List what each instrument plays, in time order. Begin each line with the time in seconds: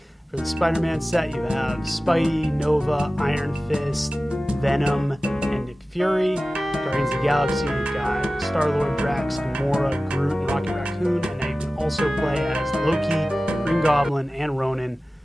0.37 fretless electric bass D#2, grand piano D#3 D#4, high conga, maracas
0.56 high conga, claves, maracas
0.75 grand piano G3 G4, high conga, maracas
0.94 fretless electric bass A#1, high conga, maracas
1.13 grand piano D#4 D#5, high conga, claves, maracas
1.31 grand piano A#3 A#4, high conga, maracas
1.50 fretless electric bass A1, high conga, maracas
1.68 grand piano D#3 D#4, high conga, maracas
1.87 high conga, claves, maracas
2.06 grand piano C3 C4, high conga, maracas
2.25 grand piano D#3 D#4, high conga, maracas
2.43 fretless electric bass D2, grand piano C4 C5, high conga, claves, maracas
2.62 high conga, maracas
2.80 fretless electric bass A1, grand piano F#3 F#4, high conga, maracas
2.99 fretless electric bass G1, high conga, claves, maracas
3.18 grand piano A#2 A#3, high conga, maracas
3.36 grand piano A#2 A#3, high conga, maracas
3.56 high conga, claves, maracas
3.74 grand piano D3 D4, high conga, maracas
3.93 fretless electric bass D2, high conga, maracas
4.11 grand piano A#3 A#4, high conga, claves, maracas
4.30 grand piano F3 F4, high conga, maracas
4.48 fretless electric bass C#2, high conga, maracas
4.67 grand piano F3 F4, high conga, maracas
4.86 fretless electric bass C#2, grand piano G#3 B3 C#4, high conga, claves, maracas
5.23 fretless electric bass C#2, grand piano G#3 B3 C#4, high conga, claves, maracas
5.42 fretless electric bass C#2, grand piano G#3 B3 C#4, high conga, claves, maracas
6.00 alto saxophone D#4
6.36 grand piano D#3 D#4 D#5, alto saxophone F4, high conga, maracas
6.55 alto saxophone G4, high conga, high timbale, claves, maracas
6.74 grand piano D#3 D#4 D#5, high conga, low timbale, maracas
6.92 fretless electric bass A#1, alto saxophone C5, high conga, high timbale, maracas
7.11 grand piano G3 G4 A#4, high conga, high timbale, claves, maracas
7.30 grand piano G3 G4 A#4, alto saxophone A#4, high conga, maracas
7.48 fretless electric bass C#2, high conga, high timbale, low timbale, maracas
7.67 grand piano E3 E4 E5, alto saxophone G#4, high conga, high timbale, maracas
7.86 high conga, high timbale, claves, maracas
8.04 grand piano G#3 G#4 B4, alto saxophone F#4, high conga, maracas
8.23 high conga, high timbale, low timbale, maracas
8.42 fretless electric bass F#2, grand piano A#3 A#4 C#5, alto saxophone E4, high conga, high timbale, claves, maracas
8.61 high conga, maracas
8.80 fretless electric bass C2, grand piano A#3 A#4 C#5, high conga, maracas
8.98 fretless electric bass B1, high conga, high timbale, low timbale, claves, maracas
9.17 grand piano D#3 D#4 D#5, high conga, maracas
9.36 grand piano D#3 D#4 D#5, maracas
9.55 high conga, high timbale, claves, maracas
9.73 grand piano D#3 D#4 D#5, high conga, low timbale, maracas
9.92 fretless electric bass F#2, high conga, high timbale, maracas
10.11 grand piano F#3 F#4 A#4, high conga, high timbale, claves, maracas
10.30 grand piano F#3 F#4 A#4, high conga, maracas
10.48 fretless electric bass G2, high conga, high timbale, low timbale, maracas
10.67 grand piano F3 F4 F5, high conga, high timbale, maracas
10.85 high conga, high timbale, claves, maracas
11.05 grand piano B3 B4 D5, high conga, maracas
11.23 high conga, high timbale, low timbale, maracas
11.42 fretless electric bass D2, grand piano B3 B4 D5, high conga, high timbale, claves, maracas
11.61 high conga, maracas
11.79 fretless electric bass D2, grand piano B3 B4 D5, high conga, maracas
11.98 fretless electric bass C2, alto saxophone G#4, high conga, high timbale, low timbale, claves, maracas
12.17 grand piano D#3 D#4 D#5, high conga, maracas
12.36 grand piano D#3 D#4 D#5, alto saxophone A#4, high conga, maracas
12.54 alto saxophone C5, high conga, high timbale, claves, maracas
12.73 grand piano D#3 D#4 D#5, high conga, low timbale, maracas
12.92 fretless electric bass G2, alto saxophone D#5, high conga, high timbale, maracas
13.11 grand piano G3 G4 A#4, high conga, high timbale, claves, maracas
13.30 grand piano G3 G4 A#4, alto saxophone D5, high conga, maracas
13.48 fretless electric bass A#1, high conga, high timbale, low timbale, maracas
13.67 grand piano D3 D4 D5, alto saxophone C5, high conga, high timbale, maracas
13.85 high conga, high timbale, claves, maracas
14.04 grand piano F3 F4 G#4, alto saxophone A#4, high conga, maracas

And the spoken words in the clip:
For the Spider Man set, you have Spidey, Nova, Iron Fist, Venom, and Nick Fury. Guardians of the Galaxy, you've got Star Lord, Drax, Gamora, Groot, and Rocket Raccoon, and now you can also play as Loki, Green Goblin, and Ronan.